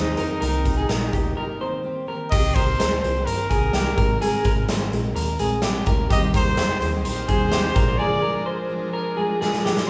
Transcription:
Already playing: picked electric bass D#2, steel-string acoustic guitar D#3 A#3 C4 G4, trumpet D#4, clean electric guitar C5
0.16 picked electric bass F2, steel-string acoustic guitar D#3 A#3 C4 G4, clean electric guitar A#4, closed hi-hat
0.41 picked electric bass C2, steel-string acoustic guitar C3 D#3 A#3 C4 G4, clean electric guitar A#4, closed hi-hat
0.65 kick, closed hi-hat
0.76 steel-string acoustic guitar A#3 C4 G4, clean electric guitar G#4
0.89 picked electric bass A#1, clean electric guitar A#4, snare, closed hi-hat
1.00 steel-string acoustic guitar A#3 C4 G4
1.13 picked electric bass D2, clean electric guitar G4, kick, closed hi-hat
1.37 clean electric guitar A#4
1.61 steel-string acoustic guitar D#3 A#3 C4 G4, clean electric guitar C5
1.83 steel-string acoustic guitar D#3 A#3 C4 G4
2.07 steel-string acoustic guitar D#3 A#3 C4 G4, clean electric guitar A#4
2.31 picked electric bass C2, steel-string acoustic guitar C3 D#3 A#3 C4 G4, clean electric guitar G4, trumpet D#5, kick, crash
2.55 picked electric bass C2, steel-string acoustic guitar D#3 A#3 C4, clean electric guitar A#4, trumpet C5, kick, closed hi-hat
2.80 picked electric bass D2, clean electric guitar C5, snare, closed hi-hat
3.01 picked electric bass C2, steel-string acoustic guitar D#3 A#3 C4 G4, trumpet C5, closed hi-hat
3.25 picked electric bass G1, trumpet A#4, clean electric guitar A#4, closed hi-hat
3.49 picked electric bass C2, steel-string acoustic guitar D#3 A#3 C4 G4, clean electric guitar G#4, kick, closed hi-hat
3.73 steel-string acoustic guitar D#3 A#3 C4, clean electric guitar G4, snare, closed hi-hat
3.97 picked electric bass G#1, steel-string acoustic guitar G#3 C4 D#4 A#4, clean electric guitar A#4, kick, closed hi-hat
4.20 steel-string acoustic guitar G#3 C4 D#4 A#4, clean electric guitar G#4, trumpet A#4, closed hi-hat
4.44 picked electric bass G#1, steel-string acoustic guitar G#3 C4 D#4 A#4, clean electric guitar A#4, kick, closed hi-hat
4.68 picked electric bass G#1, clean electric guitar C5, snare, closed hi-hat
4.91 picked electric bass A#1, steel-string acoustic guitar G#3 C4 D#4 A#4, closed hi-hat
5.15 picked electric bass D#2, clean electric guitar A#4, closed hi-hat
5.39 picked electric bass A#1, steel-string acoustic guitar G#3 C4 D#4 A#4, clean electric guitar G#4, closed hi-hat
5.62 steel-string acoustic guitar G#3 C4 D#4 A#4, clean electric guitar G4, snare, closed hi-hat
5.86 picked electric bass D2, steel-string acoustic guitar G#3 C4 D#4 A#4, clean electric guitar A#4, kick, closed hi-hat
6.10 picked electric bass D#2, steel-string acoustic guitar D#3 G3 A#3 C4 G4, transistor combo organ D#4 G4 C5, clean electric guitar G4, trumpet D#5, kick, closed hi-hat
6.34 picked electric bass D#2, steel-string acoustic guitar G3 A#3 C4 G4, clean electric guitar A#4, trumpet C5, kick, snare, closed hi-hat
6.57 picked electric bass F2, clean electric guitar C5, snare, closed hi-hat
6.81 picked electric bass D#2, steel-string acoustic guitar G3 A#3 C4 G4, trumpet C5, closed hi-hat
7.04 picked electric bass A#1, clean electric guitar A#4, trumpet C5, closed hi-hat
7.28 picked electric bass D#2, steel-string acoustic guitar G3 A#3 C4 G4, clean electric guitar G#4, kick, closed hi-hat
7.52 steel-string acoustic guitar A#3 C4 G4, clean electric guitar G4, snare, closed hi-hat
7.75 picked electric bass A#1, steel-string acoustic guitar F3 G#3 D4 F4, transistor combo organ D4 G#4 A#4, clean electric guitar A#4, kick, closed hi-hat
7.98 steel-string acoustic guitar A#2 D3 F3 G#3 D4 F4, clean electric guitar G#4, trumpet D5
8.22 steel-string acoustic guitar F3 G#3 D4 F4, clean electric guitar A#4
8.46 clean electric guitar C5
8.69 steel-string acoustic guitar F3 G#3 D4 F4
8.93 clean electric guitar A#4
9.17 steel-string acoustic guitar F3 G#3 D4 F4, clean electric guitar G#4
9.41 steel-string acoustic guitar F3 G#3 D4 F4, clean electric guitar G#4, snare
9.54 snare
9.64 steel-string acoustic guitar F3 G#3 D4 F4, clean electric guitar G4, snare
9.77 snare

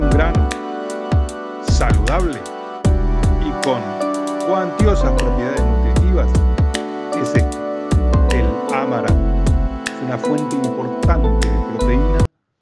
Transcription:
Already playing: sub bass G1, accordion G3 A3 B3 F#4, synth keys A3 B3 D4 F#4 D5 F#5
0.11 kick, closed hi-hat
0.35 sub bass F#1, kick
0.51 finger snap, closed hi-hat
0.90 closed hi-hat
1.12 kick
1.29 closed hi-hat
1.68 sub bass F#1, kick, closed hi-hat
1.81 closed hi-hat
1.90 kick, closed hi-hat
2.07 finger snap, closed hi-hat
2.20 closed hi-hat
2.33 closed hi-hat
2.46 closed hi-hat
2.84 sub bass E1, accordion E3 G3 D4 F#4, synth keys G3 D4 F#4, kick, closed hi-hat
3.23 kick, closed hi-hat
3.47 sub bass F#1
3.63 finger snap, closed hi-hat
4.00 synth keys D4 D5, closed hi-hat
4.14 closed hi-hat
4.27 closed hi-hat
4.40 closed hi-hat
4.79 sub bass F#1, kick, closed hi-hat
5.01 synth keys C4 C5
5.17 synth keys B3 B4, finger snap, closed hi-hat
5.56 sub bass B1, accordion D3 A3 B3, synth keys A3 A4, closed hi-hat
5.96 kick, closed hi-hat
6.35 kick, closed hi-hat
6.58 sub bass B1, kick
6.74 synth keys A3 D4 F#4, finger snap, closed hi-hat
7.12 synth keys D4 D5, closed hi-hat
7.26 closed hi-hat
7.35 kick
7.39 closed hi-hat
7.52 closed hi-hat
7.91 sub bass B1, kick, closed hi-hat
8.13 synth keys C4 C5, kick
8.29 synth keys B3 B4, finger snap, closed hi-hat
8.68 synth keys A3 A4, closed hi-hat
9.08 sub bass F#1, accordion C3 E3 A3, synth keys A3 C4 E4, kick, closed hi-hat
9.47 kick, closed hi-hat
9.70 sub bass A1
9.86 finger snap, closed hi-hat
10.24 synth keys B3 B4, closed hi-hat
10.38 closed hi-hat
10.51 closed hi-hat
10.64 synth keys A3 C4 E4, closed hi-hat
11.03 sub bass A1, kick, closed hi-hat
11.24 synth keys A3 A4
11.42 finger snap, closed hi-hat
11.79 sub bass G1, accordion G3 B3 F#4, synth keys B3 B4, closed hi-hat
12.20 kick, closed hi-hat

